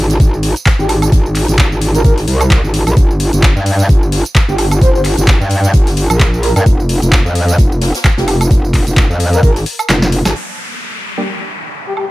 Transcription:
Already playing: G#1
0.10 snare, closed hi-hat, tambourine
0.20 G#1, kick, closed hi-hat, tambourine
0.34 tambourine
0.43 snare, closed hi-hat, open hi-hat
0.56 closed hi-hat, tambourine
0.66 kick, snare, clap, closed hi-hat, tambourine
0.79 G#1 G4, tambourine
0.89 G4, closed hi-hat, open hi-hat, high woodblock
1.02 closed hi-hat, tambourine, high woodblock
1.12 G#1, kick, closed hi-hat, tambourine
1.26 tambourine
1.35 clap, open hi-hat
1.48 G#1, closed hi-hat, tambourine
1.58 kick, snare, clap, closed hi-hat, tambourine
1.71 G#1, tambourine
1.81 closed hi-hat, open hi-hat
1.94 A#4, snare, closed hi-hat, tambourine
2.04 G#1 A#4, kick, closed hi-hat, tambourine
2.18 snare, open hi-hat, tambourine
2.28 C2, closed hi-hat, open hi-hat
2.41 closed hi-hat, tambourine, high woodblock
2.50 kick, snare, clap, closed hi-hat, tambourine
2.64 G#1, tambourine
2.74 snare, closed hi-hat, open hi-hat
2.87 A#1, closed hi-hat, tambourine, high woodblock
2.96 G1, kick, closed hi-hat, tambourine
3.11 tambourine
3.20 closed hi-hat, open hi-hat
3.33 G1, snare, closed hi-hat, tambourine
3.43 kick, snare, clap, closed hi-hat, tambourine
3.56 G2, tambourine
3.66 closed hi-hat, open hi-hat
3.79 snare, closed hi-hat, tambourine
3.89 G1, kick, closed hi-hat, tambourine
4.03 tambourine
4.12 snare, closed hi-hat, open hi-hat
4.25 closed hi-hat, tambourine
4.35 kick, snare, clap, closed hi-hat, tambourine
4.48 G1 G4, tambourine
4.58 G4, closed hi-hat, open hi-hat, high woodblock
4.71 closed hi-hat, tambourine, high woodblock
4.81 G1 C5, kick, closed hi-hat, tambourine
4.95 C5, tambourine
5.04 clap, open hi-hat
5.18 G1, closed hi-hat, tambourine
5.27 kick, snare, clap, closed hi-hat, tambourine
5.41 G2, tambourine
5.49 closed hi-hat, open hi-hat
5.64 snare, closed hi-hat, tambourine
5.73 G1, kick, closed hi-hat, tambourine
5.87 snare, open hi-hat, tambourine
5.97 closed hi-hat, open hi-hat
6.10 A#1, closed hi-hat, tambourine, high woodblock
6.19 kick, snare, clap, closed hi-hat, tambourine
6.34 tambourine
6.43 A#4, snare, closed hi-hat, open hi-hat
6.56 G2 A#4, closed hi-hat, tambourine, high woodblock
6.66 F1, kick, closed hi-hat, tambourine
6.80 tambourine
6.89 closed hi-hat, open hi-hat
7.01 F1, snare, closed hi-hat, tambourine
7.12 kick, snare, clap, closed hi-hat, tambourine
7.25 F2, tambourine
7.35 closed hi-hat, open hi-hat
7.48 snare, closed hi-hat, tambourine
7.58 F1, kick, closed hi-hat, tambourine
7.72 tambourine
7.81 snare, closed hi-hat, open hi-hat
7.95 snare, closed hi-hat, tambourine
8.04 kick, snare, clap, closed hi-hat, tambourine
8.17 F1 G4, snare, closed hi-hat, tambourine
8.28 G4, closed hi-hat, open hi-hat, high woodblock
8.41 closed hi-hat, tambourine, high woodblock
8.51 F1, kick, closed hi-hat, tambourine
8.65 tambourine
8.74 kick, clap, open hi-hat
8.87 F1, closed hi-hat, tambourine
8.97 kick, snare, clap, closed hi-hat, tambourine
9.10 F2, tambourine
9.19 closed hi-hat, open hi-hat
9.33 A#4, closed hi-hat, tambourine
9.43 G#1 A#4, kick, closed hi-hat, tambourine
9.56 snare, open hi-hat, tambourine
9.66 closed hi-hat, open hi-hat
9.79 closed hi-hat, tambourine, high woodblock
9.89 F1, snare, clap, closed hi-hat, tambourine
10.02 snare, tambourine
10.12 closed hi-hat, open hi-hat
10.25 G#1, snare, closed hi-hat, tambourine, high woodblock
10.35 downlifter
11.18 G3 A#3 D4 G4
11.87 G4
11.97 G4, high woodblock

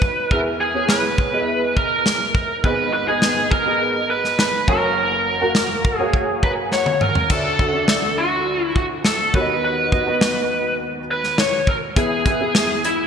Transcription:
Already playing: B1 B2 B3 D#4 F#4 B4 C#5
0.02 kick
0.31 E2 E3 B3 G#4 A#4 E5, kick
0.61 G#4
0.74 B3 G#4 C#5
0.89 B4, snare
1.18 kick
1.32 B3 G#4 D#5
1.39 E5
1.77 A#4, kick
2.06 snare
2.35 kick
2.64 G#1 G#2 B3 G#4 B4 D#5, kick
2.93 B4
3.07 B3 G#4 D#5
3.22 snare
3.51 A#4, kick
3.66 B3 G#4 D#5
4.10 B4
4.24 snare
4.39 B4, snare
4.68 F#1 F#2 A#3 F#4 A#4 C#5, kick
5.41 A#3 F#4 A#4
5.55 snare
5.85 kick
5.99 A#3 F#4 G#4 C#5
6.13 kick
6.43 B4 A#5, kick
6.71 C#5 F#5, snare
6.86 high tom
7.01 A#4 F#5, mid tom
7.15 floor tom
7.30 D2 D3 D4 F#4 A4 E5, kick, crash
7.59 D4 F#4 A4, kick
7.73 D4 F#4 E5
7.88 snare
8.18 F#4
8.64 E4
8.76 F#4, kick
9.05 A4, snare
9.33 D#2 D#3 B3 F#4 B4 C#5, kick
9.40 D#5
9.64 B4
9.92 B3 F#4 D#5, kick
10.07 B3 F#4 D#5
10.21 snare
11.11 B4
11.24 snare
11.38 C#5, snare
11.67 A#4, kick
11.96 E2 E3 B3 G#4 E5, kick, closed hi-hat
12.26 B3 G#4 E5, kick, closed hi-hat
12.40 B3 G#4 E5
12.55 snare, closed hi-hat
12.84 E4, closed hi-hat

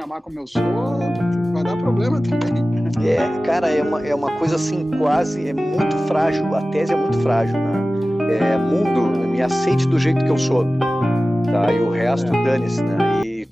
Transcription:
0.55 A#2 F3 D4 F4 A4
1.01 F4
1.20 F3
1.65 A4
1.85 A#2
2.32 D4
2.51 A#2
2.96 A2
3.17 G#2 G#3 C4 F#4 G#4
3.63 F#4
3.82 G#3
4.28 G#4
4.46 D#3
4.93 C4
5.12 G#3
5.58 F#4
5.78 D#3 G3 D4 D#4 G4
6.24 D#4
6.44 G3
6.89 G4
7.09 A#2
7.54 D4
7.74 G3
8.20 D#4
8.40 F3 C4 D#4 G4
8.85 G4
9.05 C4
9.51 G4
9.70 C3
10.16 D#4
10.35 C4
10.81 G4 C5
11.01 A#2 F3 D4 F4
11.48 D4
11.64 F3 A4
11.68 A#4
12.32 A#2 G#4
12.78 D4
12.97 F3 G4

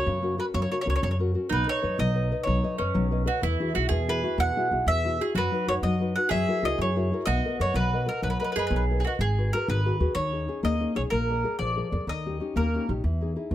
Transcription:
Already playing: C#4 F#4 A#4 C#5
0.07 F#2 C#3
0.22 C#4 F#4 A#4
0.38 C#4 F#4 A#4 B4
0.54 F#2 C#3 C#5
0.62 C#5
0.71 C#4 F#4 A#4 C#5
0.81 C#5
0.86 C#2 C#4 F#4 A#4
0.90 C#5
0.96 C#5
1.02 F#2 C#3 C#5
1.11 C#5
1.19 C#4 F#4 A#4
1.34 C#4 F#4 A#4
1.49 B1 B3 D#4 B4
1.68 B4 C#5 D#5
1.82 F#2 B4 C#5 D#5
1.98 B1 F#3 D#5
2.15 B4 C#5 D#5
2.31 B4 C#5 D#5
2.43 B1 F#3 C#5
2.63 B4 C#5 D#5
2.78 F#2 C#4 B4 C#5 D#5
2.94 B1 F#3
3.11 B4 C#5 D#5
3.26 F#4 B4 C#5 D#5
3.41 E2 E3 E4
3.60 E4 F#4 G#4
3.74 B1 E4 F#4 G#4
3.89 E2 B2 G#4
4.08 E4 F#4 G#4 B4
4.23 E4 F#4 G#4
4.38 E2 B2 F#5
4.57 E4 F#4 G#4
4.71 B1 E4 F#4 G#4
4.86 E2 B2 E5
5.05 E4 F#4 G#4
5.20 E4 F#4 G#4
5.35 F#2 F#3 F#4 B4
5.52 D#4 F#4 B4
5.67 F#2 D#4 F#4 B4 C#5
5.83 F#2 F#3 D#5
6.00 D#4 F#4 B4
6.16 D#4 F#4 B4 F#5
6.29 F#2 F#3 G#4 E5
6.48 E4 F#4 A#4
6.63 C#2 E4 F#4 A#4 D#5
6.78 F#2 C#3 C#5
6.96 E4 F#4 A#4
7.12 E4 F#4 A#4
7.26 B1 B3 F#4 D#5
7.45 A#4 B4 D#5
7.59 F#2 A#4 B4 C#5 D#5
7.74 B1 F#3 B4
7.93 A#4 B4 D#5
8.06 A#4 B4 D#5
8.22 B1 F#3 B4
8.30 B4
8.40 A#4 B4 D#5
8.44 B4
8.52 G#4 B4
8.56 F#2 A#4 B4 D#5
8.67 B1 B4
8.72 F#3
8.76 B4
8.90 A#4 B4 D#5
9.00 G#4
9.04 F#4 A#4 B4 D#5
9.19 G#1 G#3 G#4
9.38 F#4 G#4 B4
9.53 F#4 G#4 A#4 B4
9.68 G#1 D#3 B4
9.86 F#4 G#4 B4
10.00 D#2 F#4 G#4 B4
10.15 D#2 D#3 C#5
10.32 C#4 D#4 G#4
10.48 C#4 D#4 G#4
10.63 D#2 A#3 D#5
10.80 C#4 D#4 G#4
10.95 B1 C#4 D#4 G#4 C#5
11.10 A#1 A#3 A#4
11.29 G#4 A#4 D5
11.44 G#4 A#4 D5
11.59 A#1 F3 D5
11.76 G#4 A#4 D5
11.92 F2 G#4 A#4 D5
12.07 D#2 D#3 D#5
12.26 C#4 D#4 G4
12.40 C#4 D#4 G4
12.56 D#2 A#3 A#4
12.74 C#4 D#4 G4
12.89 A#1 C#4 D#4 G4
13.04 E2 E3
13.21 D#4 E4 G#4
13.36 D#4 E4 G#4
13.51 E2 B2

